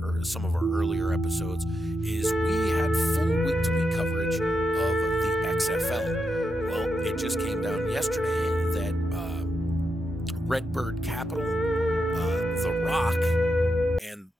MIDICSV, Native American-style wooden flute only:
0, 0, Header, 1, 2, 480
1, 0, Start_track
1, 0, Key_signature, 3, "major"
1, 0, Tempo, 500000
1, 13427, End_track
2, 0, Start_track
2, 0, Title_t, "Native American-style wooden flute"
2, 0, Program_c, 0, 77
2, 2142, Note_on_c, 0, 69, 82
2, 3151, Note_on_c, 0, 71, 86
2, 3166, Note_off_c, 0, 69, 0
2, 4208, Note_off_c, 0, 71, 0
2, 4214, Note_on_c, 0, 69, 78
2, 5521, Note_on_c, 0, 71, 58
2, 5536, Note_off_c, 0, 69, 0
2, 5601, Note_on_c, 0, 73, 57
2, 5615, Note_off_c, 0, 71, 0
2, 5683, Note_on_c, 0, 71, 56
2, 5697, Note_off_c, 0, 73, 0
2, 5749, Note_on_c, 0, 73, 58
2, 5764, Note_off_c, 0, 71, 0
2, 5824, Note_on_c, 0, 71, 55
2, 5838, Note_off_c, 0, 73, 0
2, 5899, Note_on_c, 0, 73, 57
2, 5914, Note_off_c, 0, 71, 0
2, 5985, Note_off_c, 0, 73, 0
2, 5985, Note_on_c, 0, 73, 61
2, 6025, Note_on_c, 0, 71, 66
2, 6035, Note_off_c, 0, 73, 0
2, 6176, Note_on_c, 0, 69, 49
2, 6190, Note_off_c, 0, 71, 0
2, 6253, Note_on_c, 0, 71, 54
2, 6268, Note_off_c, 0, 69, 0
2, 6347, Note_on_c, 0, 69, 56
2, 6362, Note_off_c, 0, 71, 0
2, 6418, Note_on_c, 0, 71, 54
2, 6432, Note_off_c, 0, 69, 0
2, 6503, Note_on_c, 0, 69, 51
2, 6517, Note_off_c, 0, 71, 0
2, 6578, Note_on_c, 0, 71, 50
2, 6592, Note_off_c, 0, 69, 0
2, 6640, Note_on_c, 0, 69, 53
2, 6655, Note_off_c, 0, 71, 0
2, 6692, Note_on_c, 0, 71, 55
2, 6707, Note_off_c, 0, 69, 0
2, 6772, Note_on_c, 0, 69, 51
2, 6786, Note_off_c, 0, 71, 0
2, 6860, Note_on_c, 0, 71, 49
2, 6874, Note_off_c, 0, 69, 0
2, 6934, Note_on_c, 0, 69, 49
2, 6948, Note_off_c, 0, 71, 0
2, 7003, Note_on_c, 0, 71, 49
2, 7017, Note_off_c, 0, 69, 0
2, 7070, Note_on_c, 0, 69, 52
2, 7085, Note_off_c, 0, 71, 0
2, 7169, Note_on_c, 0, 71, 53
2, 7184, Note_off_c, 0, 69, 0
2, 7244, Note_on_c, 0, 69, 53
2, 7259, Note_off_c, 0, 71, 0
2, 7320, Note_on_c, 0, 71, 53
2, 7334, Note_off_c, 0, 69, 0
2, 7394, Note_on_c, 0, 69, 56
2, 7408, Note_off_c, 0, 71, 0
2, 7456, Note_on_c, 0, 71, 51
2, 7470, Note_off_c, 0, 69, 0
2, 7548, Note_on_c, 0, 69, 49
2, 7562, Note_off_c, 0, 71, 0
2, 7630, Note_on_c, 0, 71, 48
2, 7644, Note_off_c, 0, 69, 0
2, 7701, Note_on_c, 0, 69, 61
2, 7715, Note_off_c, 0, 71, 0
2, 7782, Note_on_c, 0, 71, 59
2, 7797, Note_off_c, 0, 69, 0
2, 7848, Note_on_c, 0, 69, 70
2, 7862, Note_off_c, 0, 71, 0
2, 8423, Note_off_c, 0, 69, 0
2, 10880, Note_on_c, 0, 69, 67
2, 11742, Note_on_c, 0, 70, 79
2, 11756, Note_off_c, 0, 69, 0
2, 11848, Note_off_c, 0, 70, 0
2, 11848, Note_on_c, 0, 71, 79
2, 13427, Note_off_c, 0, 71, 0
2, 13427, End_track
0, 0, End_of_file